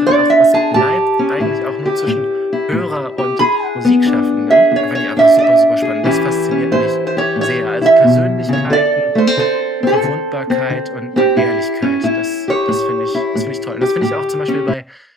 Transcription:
Already playing: steel-string acoustic guitar B3 D4 G#4
0.07 steel-string acoustic guitar E2, resonator guitar played with a steel bar D5
0.30 resonator guitar played with a steel bar E5
0.54 steel-string acoustic guitar G#4, resonator guitar played with a steel bar A5
0.74 steel-string acoustic guitar A2 G4, resonator guitar played with a steel bar A5
1.19 steel-string acoustic guitar C#4
1.40 steel-string acoustic guitar A2 E4
1.86 steel-string acoustic guitar G4
2.07 steel-string acoustic guitar A2
2.53 steel-string acoustic guitar E4
2.72 steel-string acoustic guitar A2
3.18 steel-string acoustic guitar G4
3.39 steel-string acoustic guitar E2 G#4, resonator guitar played with a steel bar B5
3.63 resonator guitar played with a steel bar F#5
3.85 steel-string acoustic guitar B3
4.05 steel-string acoustic guitar E2 D4
4.50 steel-string acoustic guitar G#4, resonator guitar played with a steel bar E5
4.72 steel-string acoustic guitar E2
4.76 resonator guitar played with a steel bar C#5
4.95 resonator guitar played with a steel bar C#5
5.17 steel-string acoustic guitar D4, resonator guitar played with a steel bar E5
5.37 steel-string acoustic guitar E2, resonator guitar played with a steel bar E5
5.82 steel-string acoustic guitar G#4
6.03 steel-string acoustic guitar A2 E3 C#4 E4 G4
6.51 steel-string acoustic guitar C#4
6.72 steel-string acoustic guitar A2 E4, resonator guitar played with a steel bar C5
7.07 resonator guitar played with a steel bar C5
7.17 steel-string acoustic guitar G4, resonator guitar played with a steel bar C#5
7.36 steel-string acoustic guitar A2
7.41 resonator guitar played with a steel bar C#5
7.81 steel-string acoustic guitar E4
7.86 resonator guitar played with a steel bar E5
8.04 steel-string acoustic guitar B2
8.49 steel-string acoustic guitar C#3
8.53 resonator guitar played with a steel bar C#5
8.70 steel-string acoustic guitar D3 A4, resonator guitar played with a steel bar D5
9.15 steel-string acoustic guitar A3, resonator guitar played with a steel bar C5
9.27 steel-string acoustic guitar C4
9.37 steel-string acoustic guitar D3 A4, resonator guitar played with a steel bar C5
9.83 steel-string acoustic guitar C4, resonator guitar played with a steel bar A4
10.03 steel-string acoustic guitar D3
10.50 steel-string acoustic guitar C4
10.70 steel-string acoustic guitar D3
11.16 steel-string acoustic guitar C4, resonator guitar played with a steel bar G4
11.36 steel-string acoustic guitar A2 E4
11.82 steel-string acoustic guitar C#4
12.04 steel-string acoustic guitar A2 E4
12.48 steel-string acoustic guitar G4, resonator guitar played with a steel bar C#5
12.69 steel-string acoustic guitar A2
13.15 steel-string acoustic guitar E4
13.35 steel-string acoustic guitar A2
13.81 steel-string acoustic guitar G4
14.01 steel-string acoustic guitar A2 G4
14.48 steel-string acoustic guitar C#4
14.68 steel-string acoustic guitar A2 E4

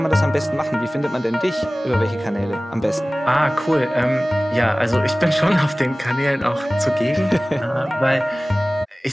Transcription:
Already playing: tanpura A#2 D#3 A#3
0.00 sarangi C#4, bansuri C#5
0.12 sarangi C#4, bansuri D#5, tabla na, tabla ge
0.27 sarangi D#4
0.36 tanpura D#3
0.43 tabla te
0.74 tabla na
0.96 tanpura A#3
1.04 tabla na
1.33 bansuri D#5, tabla na
1.41 bansuri C#5
1.46 sarangi D#4, bansuri D#5
1.57 tanpura A#3
1.62 sarangi D#4, bansuri C#5, tabla ke
1.94 bansuri A#4, tabla na, tabla ge
2.07 sarangi A#3
2.20 tanpura A#2
2.24 tabla te
2.38 tabla ge
2.53 tabla na
2.81 tanpura D#3, tabla ke
2.85 bansuri C#5
2.98 sarangi C#4, tabla te
3.12 bansuri D5, tabla na
3.28 sarangi D#4, bansuri D#5
3.41 tanpura A#3, tabla na
3.71 bansuri D#5, tabla na
3.87 sarangi D#4
4.02 tanpura A#3, tabla ke
4.31 tabla na, tabla ge
4.62 tanpura A#2, bansuri C#5, tabla ge
4.91 bansuri D#5, tabla na, tabla ge
5.07 sarangi D#4
5.22 tabla te
5.28 tanpura D#3
5.52 tabla na
5.80 tabla na
5.88 tanpura A#3
6.11 tabla na
6.41 bansuri C#5, tabla ke
6.49 tanpura A#3
6.56 sarangi C#4, bansuri D5
6.70 sarangi D#4, bansuri D#5, tabla na, tabla ge
7.01 tabla te
7.10 tanpura A#2
7.16 tabla ge
7.31 tabla na
7.56 bansuri D#5
7.60 bansuri C#5, tabla te
7.69 tanpura D#3
7.87 bansuri F#5
7.91 bansuri D#5, tabla na
8.21 tabla na
8.31 tanpura A#3
8.50 tabla na, tabla ge
8.55 bansuri D#5
8.81 tabla ge

